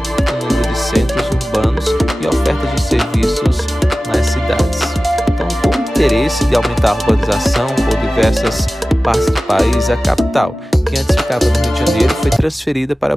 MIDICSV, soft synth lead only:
0, 0, Header, 1, 2, 480
1, 0, Start_track
1, 0, Key_signature, -1, "minor"
1, 0, Tempo, 454545
1, 1730, Time_signature, 4, 2, 24, 8
1, 13057, End_track
2, 0, Start_track
2, 0, Title_t, "Soft synth lead"
2, 0, Program_c, 0, 80
2, 194, Note_on_c, 0, 74, 92
2, 398, Note_off_c, 0, 74, 0
2, 530, Note_on_c, 0, 74, 84
2, 622, Note_off_c, 0, 74, 0
2, 675, Note_on_c, 0, 74, 79
2, 736, Note_off_c, 0, 74, 0
2, 1154, Note_on_c, 0, 74, 91
2, 1358, Note_off_c, 0, 74, 0
2, 1970, Note_on_c, 0, 69, 89
2, 2062, Note_off_c, 0, 69, 0
2, 2114, Note_on_c, 0, 69, 75
2, 2175, Note_off_c, 0, 69, 0
2, 2450, Note_on_c, 0, 67, 85
2, 2542, Note_off_c, 0, 67, 0
2, 2595, Note_on_c, 0, 67, 75
2, 2656, Note_off_c, 0, 67, 0
2, 3410, Note_on_c, 0, 69, 85
2, 3502, Note_off_c, 0, 69, 0
2, 3556, Note_on_c, 0, 69, 79
2, 3616, Note_off_c, 0, 69, 0
2, 4035, Note_on_c, 0, 74, 95
2, 4239, Note_off_c, 0, 74, 0
2, 4370, Note_on_c, 0, 74, 83
2, 4462, Note_off_c, 0, 74, 0
2, 4515, Note_on_c, 0, 74, 78
2, 4576, Note_off_c, 0, 74, 0
2, 5330, Note_on_c, 0, 77, 92
2, 5810, Note_off_c, 0, 77, 0
2, 5956, Note_on_c, 0, 77, 88
2, 6016, Note_off_c, 0, 77, 0
2, 6051, Note_on_c, 0, 77, 76
2, 6143, Note_off_c, 0, 77, 0
2, 6291, Note_on_c, 0, 74, 93
2, 6675, Note_off_c, 0, 74, 0
2, 7875, Note_on_c, 0, 74, 95
2, 8079, Note_off_c, 0, 74, 0
2, 8211, Note_on_c, 0, 74, 87
2, 8302, Note_off_c, 0, 74, 0
2, 8353, Note_on_c, 0, 74, 78
2, 8415, Note_off_c, 0, 74, 0
2, 8834, Note_on_c, 0, 74, 95
2, 9038, Note_off_c, 0, 74, 0
2, 9650, Note_on_c, 0, 69, 93
2, 9742, Note_off_c, 0, 69, 0
2, 9794, Note_on_c, 0, 69, 77
2, 9855, Note_off_c, 0, 69, 0
2, 10131, Note_on_c, 0, 67, 85
2, 10223, Note_off_c, 0, 67, 0
2, 10274, Note_on_c, 0, 67, 77
2, 10336, Note_off_c, 0, 67, 0
2, 11715, Note_on_c, 0, 74, 95
2, 11919, Note_off_c, 0, 74, 0
2, 12050, Note_on_c, 0, 74, 88
2, 12142, Note_off_c, 0, 74, 0
2, 12195, Note_on_c, 0, 74, 78
2, 12256, Note_off_c, 0, 74, 0
2, 13010, Note_on_c, 0, 77, 96
2, 13057, Note_off_c, 0, 77, 0
2, 13057, End_track
0, 0, End_of_file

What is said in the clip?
o número de centros urbanos e ofertas de serviços nas cidades. Então, com o interesse de aumentar a urbanização por diversas partes do país, a capital, que antes ficava no Rio de Janeiro, foi transferida para